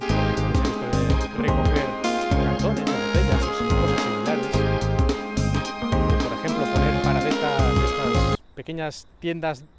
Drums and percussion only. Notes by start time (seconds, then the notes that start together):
0.09 closed hi-hat, tambourine
0.37 closed hi-hat, tambourine
0.55 kick, snare, closed hi-hat
0.65 snare, closed hi-hat, tambourine
0.93 open hi-hat, tambourine
1.10 kick, snare, closed hi-hat
1.21 closed hi-hat, tambourine
1.48 kick, closed hi-hat
1.65 kick, closed hi-hat
1.76 snare, closed hi-hat, tambourine
2.04 open hi-hat, tambourine
2.21 closed hi-hat
2.31 kick, closed hi-hat, tambourine
2.59 closed hi-hat, tambourine
2.77 closed hi-hat
2.87 snare, closed hi-hat, tambourine
3.15 kick, open hi-hat, tambourine
3.32 kick, snare, closed hi-hat
3.43 closed hi-hat, tambourine
3.70 kick, closed hi-hat
3.88 closed hi-hat
3.98 snare, closed hi-hat, tambourine
4.26 closed hi-hat, tambourine
4.43 closed hi-hat
4.53 closed hi-hat, tambourine
4.81 closed hi-hat, tambourine
4.99 kick, closed hi-hat
5.09 snare, closed hi-hat, tambourine
5.37 open hi-hat, tambourine
5.54 snare, closed hi-hat
5.65 closed hi-hat, tambourine
5.92 kick, closed hi-hat
6.10 kick, closed hi-hat
6.20 snare, closed hi-hat, tambourine
6.48 closed hi-hat, tambourine
6.66 closed hi-hat
6.76 kick, closed hi-hat, tambourine
7.03 closed hi-hat, tambourine
7.21 closed hi-hat
7.31 snare, closed hi-hat, tambourine
7.59 kick, open hi-hat, tambourine
7.76 kick, snare, closed hi-hat
7.87 closed hi-hat, tambourine
8.14 kick, closed hi-hat